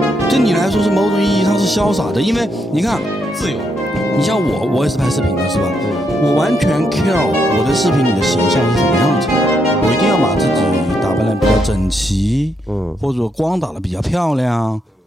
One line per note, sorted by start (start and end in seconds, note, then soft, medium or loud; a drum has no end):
0.00 0.10 D2 loud
0.00 0.69 G#3 loud
0.00 0.07 G#3 medium
0.00 0.68 A#3 loud
0.00 0.08 A#3 medium
0.00 0.74 F4 loud
0.00 0.08 F4 medium
0.00 0.09 G#4 loud
0.00 snare medium
0.19 0.64 D2 loud
0.19 0.36 G4 loud
0.19 concert bass drum medium
0.19 snare medium
0.36 0.44 G#3 medium
0.36 0.44 A#3 medium
0.36 0.45 F4 loud
0.36 0.43 F4 medium
0.54 0.62 G#3 medium
0.54 0.62 A#3 medium
0.54 0.62 F4 medium
0.54 0.62 C5 loud
0.54 snare medium
0.72 1.18 D#2 medium
0.72 1.76 G#3 medium
0.72 2.65 A#3 loud
0.72 2.60 D#4 loud
0.72 2.65 A#4 loud
0.72 concert bass drum medium
0.72 snare medium
0.72 crash soft
0.91 0.97 G#3 medium
0.91 0.97 A#3 medium
0.91 0.97 D#4 medium
1.09 1.16 G#3 medium
1.09 1.15 A#3 medium
1.09 1.16 D#4 medium
1.09 snare medium
1.27 1.71 A#1 medium
1.27 concert bass drum medium
1.27 snare medium
1.45 1.51 G#3 medium
1.45 1.52 A#3 medium
1.45 1.52 D#4 medium
1.45 snare medium
1.62 1.69 G#3 medium
1.62 1.69 A#3 medium
1.62 1.69 D#4 medium
1.62 snare medium
1.80 2.25 D#2 medium
1.80 2.69 G3 medium
1.80 concert bass drum medium
1.80 snare medium
1.98 2.04 G3 medium
1.98 2.05 A#3 medium
1.98 2.04 D#4 medium
2.16 2.22 G3 medium
2.16 2.22 A#3 medium
2.16 2.22 D#4 medium
2.33 2.78 A#1 medium
2.33 concert bass drum medium
2.33 snare medium
2.52 2.58 G3 medium
2.52 2.59 A#3 medium
2.52 2.58 D#4 medium
2.70 2.76 G3 medium
2.70 2.76 A#3 medium
2.70 2.76 D#4 medium
2.87 3.32 G#1 medium
2.87 4.97 D#3 medium
2.87 4.97 G#3 medium
2.87 3.04 C5 loud
2.87 concert bass drum medium
2.87 snare medium
2.87 crash medium
3.05 3.11 G#3 medium
3.05 3.11 D#4 medium
3.05 3.21 D#5 loud
3.22 3.29 G#3 medium
3.22 3.29 D#4 medium
3.22 3.40 C#5 loud
3.22 snare medium
3.41 3.85 D#2 medium
3.41 3.95 F4 medium
3.41 3.49 C5 loud
3.41 concert bass drum medium
3.41 snare medium
3.58 3.65 G#3 medium
3.58 3.65 D#4 medium
3.58 3.66 A#4 medium
3.58 snare medium
3.76 3.83 G#3 medium
3.76 3.83 D#4 medium
3.76 4.97 C5 loud
3.76 snare medium
3.93 4.39 C2 loud
3.93 4.46 D#4 medium
3.93 concert bass drum medium
3.93 snare medium
4.12 4.18 G#3 medium
4.12 4.18 D#4 medium
4.12 snare medium
4.29 4.36 G#3 medium
4.29 4.36 D#4 medium
4.29 snare medium
4.47 4.88 C2 medium
4.47 4.55 G#4 loud
4.47 concert bass drum medium
4.47 snare medium
4.65 4.71 G#3 medium
4.65 4.71 D#4 medium
4.65 4.84 F4 loud
4.83 4.90 G#3 medium
4.83 5.01 D#4 medium
4.83 4.90 D#4 medium
4.83 snare medium
5.01 5.45 C#2 loud
5.01 6.08 F3 medium
5.01 6.04 G#3 medium
5.01 6.04 C#4 loud
5.01 5.10 C#5 loud
5.01 concert bass drum loud
5.01 snare medium
5.01 crash soft
5.19 5.25 G#3 medium
5.19 5.25 F4 medium
5.19 5.27 F5 loud
5.36 5.43 G#3 medium
5.36 5.42 F4 medium
5.36 5.53 D#5 loud
5.36 snare medium
5.54 5.99 G#1 medium
5.54 5.72 C#5 loud
5.54 concert bass drum medium
5.54 snare medium
5.71 5.78 G#3 medium
5.71 5.78 F4 medium
5.71 5.90 C5 loud
5.71 snare medium
5.89 5.96 G#3 medium
5.89 5.96 F4 medium
5.89 6.97 D5 loud
5.89 snare medium
6.08 6.53 D2 medium
6.08 7.15 G#3 medium
6.08 8.22 A#3 medium
6.08 6.58 F4 loud
6.08 concert bass drum medium
6.08 snare medium
6.25 6.32 G#3 medium
6.25 6.32 A#3 medium
6.25 6.32 F4 medium
6.25 snare medium
6.44 6.50 G#3 medium
6.44 6.50 A#3 medium
6.44 6.50 F4 medium
6.44 snare medium
6.61 7.06 D2 medium
6.61 6.70 D4 loud
6.61 concert bass drum medium
6.61 snare medium
6.79 6.86 G#3 medium
6.79 6.86 A#3 medium
6.79 6.88 A#3 medium
6.79 6.86 F4 medium
6.96 7.04 G#3 medium
6.96 7.04 A#3 medium
6.96 7.04 F4 medium
6.96 7.14 F4 medium
6.96 7.13 A#4 loud
6.96 snare medium
7.14 7.59 D#2 loud
7.14 8.18 G3 medium
7.14 8.18 G4 loud
7.14 7.22 C5 loud
7.14 concert bass drum medium
7.14 snare medium
7.14 crash soft
7.32 7.39 G3 medium
7.32 7.39 A#3 medium
7.32 7.39 D#4 medium
7.32 7.49 C#5 loud
7.50 7.56 G3 medium
7.50 7.57 A#3 medium
7.50 7.57 D#4 medium
7.50 7.58 C5 loud
7.50 snare medium
7.68 8.13 A#1 medium
7.68 7.85 A#4 loud
7.68 concert bass drum medium
7.68 snare medium
7.85 7.92 G3 medium
7.85 7.92 A#3 medium
7.85 7.92 D#4 medium
7.85 8.04 G#4 loud
7.85 snare medium
8.03 8.10 G3 medium
8.03 8.10 A#3 medium
8.03 8.10 D#4 medium
8.03 8.11 A#4 loud
8.03 snare medium
8.20 8.66 F2 loud
8.20 9.29 F3 loud
8.20 9.25 G#3 loud
8.20 8.71 G#4 loud
8.20 8.29 C5 loud
8.20 concert bass drum loud
8.20 snare medium
8.38 8.46 G#3 medium
8.38 8.46 C4 medium
8.38 8.55 A#4 loud
8.38 snare medium
8.56 8.63 G#3 medium
8.56 8.63 C4 medium
8.56 8.74 G#4 loud
8.56 snare medium
8.75 9.20 C2 loud
8.75 9.25 F4 loud
8.75 8.92 A#4 loud
8.75 concert bass drum medium
8.75 snare medium
8.92 8.99 G#3 medium
8.92 8.99 C4 medium
8.92 9.09 G#4 loud
9.10 9.17 G#3 medium
9.10 9.17 C4 medium
9.10 9.28 G4 loud
9.10 snare medium
9.28 9.73 D#2 loud
9.28 11.20 D#3 loud
9.28 9.78 C4 loud
9.28 10.35 C4 loud
9.28 9.45 G#4 loud
9.28 concert bass drum loud
9.28 snare medium
9.28 crash soft
9.46 9.52 D#3 medium
9.46 9.52 G#3 medium
9.46 9.52 C4 medium
9.46 9.54 C5 loud
9.63 9.70 D#3 medium
9.63 9.70 G#3 medium
9.63 9.70 C4 medium
9.63 9.72 A#4 loud
9.63 snare medium
9.81 10.26 D#2 loud
9.81 9.90 D#4 loud
9.81 10.32 G#4 loud
9.81 concert bass drum medium
9.81 snare medium
9.98 10.05 D#3 medium
9.98 10.05 G#3 medium
9.98 10.16 C4 loud
9.98 10.05 C4 medium
9.98 snare medium
10.17 10.23 D#3 medium
10.17 10.23 G#3 medium
10.17 10.23 C4 medium
10.17 10.36 F4 loud
10.17 snare medium
10.35 10.80 D#2 loud
10.35 11.21 C#4 loud
10.35 10.70 D#4 loud
10.35 10.71 G4 loud
10.35 concert bass drum loud
10.35 snare medium
10.52 10.59 D#3 medium
10.52 10.59 A#3 medium
10.52 10.59 C#4 medium
10.71 10.77 D#3 medium
10.71 10.77 A#3 medium
10.71 10.77 C#4 medium
10.71 10.79 F4 loud
10.88 11.29 A#1 loud
10.88 11.14 G3 medium
10.88 11.39 G4 loud
10.88 concert bass drum medium
10.88 snare medium
11.06 11.13 D#3 medium
11.06 11.12 A#3 medium
11.06 11.13 C#4 medium
11.24 11.31 D#3 medium
11.24 11.30 A#3 medium
11.24 11.30 C#4 medium
11.41 11.57 G#2 loud
11.41 11.57 D#3 loud
11.41 11.56 C4 loud
11.41 11.57 C4 medium
11.41 11.57 D#4 loud
11.41 11.57 C5 loud
11.41 concert bass drum loud
11.41 snare loud
11.41 crash medium